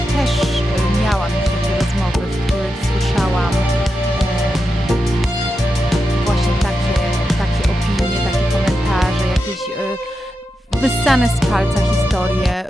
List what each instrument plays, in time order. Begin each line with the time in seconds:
Already playing: upright piano A#2 F3 D4 F4 G4 A#4, string section D3 G3 A#3 F4
0.08 fingered electric bass A#1, overdriven electric guitar F3 A#3 D4 G4, violin section D5, closed hi-hat
0.26 closed hi-hat
0.41 fingered electric bass A#1, overdriven electric guitar A#2 D3 F3 A#3 D4 G4, upright piano D4 F4 G4 A#4, snare, clap, closed hi-hat
0.77 fingered electric bass A#1, overdriven electric guitar F3 A#3 D4 G4, violin section C5, closed hi-hat
0.94 closed hi-hat
1.11 fingered electric bass A#1, overdriven electric guitar F3 A#3 D4 G4, violin section D5, kick, closed hi-hat
1.29 closed hi-hat
1.46 fingered electric bass A1, overdriven electric guitar F3 A#3 D4 G4, kick, closed hi-hat
1.64 closed hi-hat
1.80 fingered electric bass A#1, overdriven electric guitar A#2 D3 F3 A#3 D4 G4, snare, clap, closed hi-hat
1.98 closed hi-hat
2.14 fingered electric bass A#1, upright piano A#2 A#3 D4 G4 A4, string section G3 G4, overdriven electric guitar G3 A#3 D4 A4, kick, closed hi-hat
2.32 closed hi-hat
2.49 overdriven electric guitar A#2 D3 G3 A#3 D4 A4, violin section D5, kick, closed hi-hat
2.82 fingered electric bass A#1, overdriven electric guitar G3 A#3 D4 A4, violin section A#4, closed hi-hat
3.01 closed hi-hat
3.17 fingered electric bass A#1, overdriven electric guitar A#2 D3 G3 A#3 D4 A4, upright piano A#3 D4 G4 D5, snare, clap, closed hi-hat
3.52 fingered electric bass A#1, overdriven electric guitar G3 A#3 D4 A4, violin section D5, closed hi-hat
3.69 closed hi-hat
3.86 fingered electric bass A#1, overdriven electric guitar G3 A#3 D4 A4, violin section D5, kick, closed hi-hat
4.04 closed hi-hat
4.21 fingered electric bass A#1, overdriven electric guitar G3 A#3 D4 A4, kick, closed hi-hat
4.38 closed hi-hat
4.54 fingered electric bass A1, overdriven electric guitar A#2 D3 G3 A#3 D4 A4, snare, clap, closed hi-hat
4.89 fingered electric bass A#1, upright piano A#2 F3 D4 F4 G4 A#4, overdriven electric guitar F3 A#3 D4 G4, string section G3 F4, closed hi-hat
5.07 closed hi-hat
5.24 overdriven electric guitar A#2 D3 F3 A#3 D4 G4, violin section F5, kick, closed hi-hat
5.41 closed hi-hat
5.58 fingered electric bass A#1, overdriven electric guitar F3 A#3 D4 G4, violin section D5, closed hi-hat
5.75 closed hi-hat
5.92 fingered electric bass A#1, overdriven electric guitar A#2 D3 F3 A#3 D4 G4, upright piano D4 F4 G4 A#4, snare, clap, closed hi-hat
6.10 closed hi-hat
6.26 fingered electric bass A#1, overdriven electric guitar F3 A#3 D4 G4, violin section C5, closed hi-hat
6.43 closed hi-hat
6.61 fingered electric bass A#1, overdriven electric guitar F3 A#3 D4 G4, violin section D5, kick, closed hi-hat
6.95 fingered electric bass A#1, overdriven electric guitar F3 A#3 D4 G4, kick, closed hi-hat
7.13 closed hi-hat
7.30 fingered electric bass A1, overdriven electric guitar A#2 D3 F3 A#3 D4 G4, snare, clap, closed hi-hat
7.64 fingered electric bass A1, overdriven electric guitar F3 A#3 D4 G4, kick, snare, closed hi-hat
7.82 closed hi-hat
7.98 fingered electric bass A#1, upright piano A#2 C4 F4 A4 C5, string section C3 F3 A4, overdriven electric guitar A#3 C4 F4 A4, violin section F5, kick, closed hi-hat
8.16 closed hi-hat
8.32 fingered electric bass A#1, overdriven electric guitar C4 F4 A4, violin section D5, closed hi-hat
8.51 closed hi-hat
8.66 fingered electric bass A#1, overdriven electric guitar A#3 C4 F4 A4, upright piano C4 D#4 F4 A4, violin section C5, snare, clap, closed hi-hat
8.85 closed hi-hat
9.00 fingered electric bass A#1, overdriven electric guitar C4 F4 A4, violin section D5, kick, closed hi-hat
9.19 closed hi-hat
9.36 violin section C5, kick, crash
10.72 fingered electric bass A#1, upright piano A#2 F3 D4 F4 G4 A#4, string section D3 G3 A#3 F4, violin section F5, kick, crash
10.90 closed hi-hat
11.08 fingered electric bass A#1, closed hi-hat
11.25 closed hi-hat
11.42 fingered electric bass A#1, upright piano D4 F4 G4 A#4, violin section D5, snare, clap, closed hi-hat
11.76 fingered electric bass A#1, closed hi-hat
11.93 closed hi-hat
12.11 fingered electric bass A#1, kick, closed hi-hat
12.45 fingered electric bass A1, kick, closed hi-hat